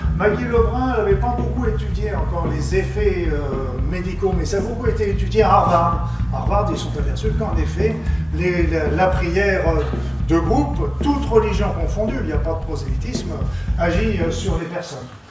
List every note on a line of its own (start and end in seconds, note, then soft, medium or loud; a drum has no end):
0.04 0.26 D#2 medium
0.04 kick medium
0.04 closed hi-hat medium
0.31 0.58 D#2 medium
0.31 snare medium
0.31 closed hi-hat medium
0.57 1.02 C2 medium
0.57 kick medium
0.57 closed hi-hat medium
0.85 closed hi-hat medium
1.11 1.33 C2 medium
1.11 kick medium
1.11 closed hi-hat medium
1.38 1.60 C2 medium
1.38 snare loud
1.38 closed hi-hat medium
1.65 1.87 C2 medium
1.65 kick medium
1.65 closed hi-hat medium
1.91 2.14 C2 medium
1.91 kick medium
1.91 closed hi-hat medium
2.05 snare soft
2.18 2.40 C2 medium
2.18 kick medium
2.18 closed hi-hat medium
2.44 2.67 C2 medium
2.44 snare medium
2.44 closed hi-hat medium
2.71 2.94 C2 medium
2.71 kick medium
2.71 closed hi-hat medium
2.98 3.20 F1 medium
2.98 kick loud
2.98 closed hi-hat medium
3.24 3.47 F1 medium
3.24 kick medium
3.24 closed hi-hat medium
3.52 3.74 F1 medium
3.52 snare medium
3.52 closed hi-hat medium
3.78 4.01 F1 medium
3.78 kick medium
3.78 closed hi-hat medium
4.05 4.27 F1 medium
4.05 closed hi-hat medium
4.32 4.54 F1 medium
4.32 kick medium
4.32 closed hi-hat medium
4.59 4.81 F1 medium
4.59 snare medium
4.59 closed hi-hat medium
4.85 5.08 F1 medium
4.85 kick medium
4.85 closed hi-hat soft
5.12 5.34 A#1 medium
5.12 kick medium
5.12 closed hi-hat medium
5.39 5.61 A#1 medium
5.39 kick medium
5.39 closed hi-hat medium
5.66 5.88 A#1 medium
5.66 snare medium
5.66 closed hi-hat medium
5.93 6.15 A#1 medium
5.93 kick medium
5.93 closed hi-hat medium
6.19 6.42 A#1 medium
6.19 kick medium
6.19 closed hi-hat medium
6.46 6.68 A#1 medium
6.46 kick medium
6.46 closed hi-hat medium
6.73 6.95 A#1 medium
6.73 snare medium
6.73 closed hi-hat medium
6.99 7.26 A#1 medium
6.99 kick medium
6.99 closed hi-hat medium
7.26 7.48 D#2 medium
7.26 kick medium
7.26 closed hi-hat medium
7.53 7.75 D#2 medium
7.53 kick medium
7.53 closed hi-hat medium
7.79 8.01 D#2 medium
7.79 snare medium
7.79 closed hi-hat medium
8.06 8.29 D#2 medium
8.06 kick medium
8.06 closed hi-hat medium
8.33 8.55 D#2 medium
8.33 closed hi-hat medium
8.47 snare soft
8.60 8.82 D#2 medium
8.60 kick medium
8.60 closed hi-hat medium
8.86 9.13 D#2 medium
8.86 snare medium
8.86 closed hi-hat medium
9.13 9.57 C2 medium
9.13 kick medium
9.13 closed hi-hat soft
9.39 closed hi-hat medium
9.66 9.88 C2 medium
9.66 kick medium
9.66 closed hi-hat medium
9.93 10.15 C2 medium
9.93 snare medium
9.93 closed hi-hat medium
10.20 10.42 C2 medium
10.20 kick medium
10.20 closed hi-hat medium
10.46 10.69 C2 medium
10.46 kick medium
10.46 closed hi-hat medium
10.60 snare soft
10.74 10.96 C2 medium
10.74 kick medium
10.74 closed hi-hat medium
11.01 11.23 C2 medium
11.01 snare loud
11.01 closed hi-hat medium
11.27 11.49 C2 medium
11.27 kick medium
11.27 closed hi-hat medium
11.54 11.76 F1 loud
11.54 kick medium
11.54 closed hi-hat medium
11.81 12.03 F1 medium
11.81 kick medium
11.81 closed hi-hat medium
12.07 12.29 F1 medium
12.07 snare medium
12.07 closed hi-hat medium
12.34 12.56 F1 medium
12.34 kick loud
12.34 closed hi-hat medium
12.61 12.83 F1 loud
12.61 closed hi-hat medium
12.88 13.10 F1 medium
12.88 kick medium
12.88 closed hi-hat medium
13.14 13.36 F1 medium
13.14 snare medium
13.14 closed hi-hat medium
13.41 13.63 F1 medium
13.41 kick medium
13.41 closed hi-hat medium
13.68 13.90 F1 medium
13.68 kick medium
13.68 closed hi-hat medium
13.94 14.17 F1 medium
13.94 kick medium
13.94 closed hi-hat medium
14.21 14.43 F1 medium
14.21 snare loud
14.21 closed hi-hat medium
14.48 14.57 F1 medium
14.48 kick medium
14.48 closed hi-hat medium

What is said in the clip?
Maggie Lebrun n'avait pas beaucoup étudié encore les effets euh, médicaux, mais ça a beaucoup été étudié à Harvard. Harvard, ils sont aperçus qu'en effet, la, prière de groupe, toute religion confondue, il n'y a pas de prosélytisme, agit sur les personnes.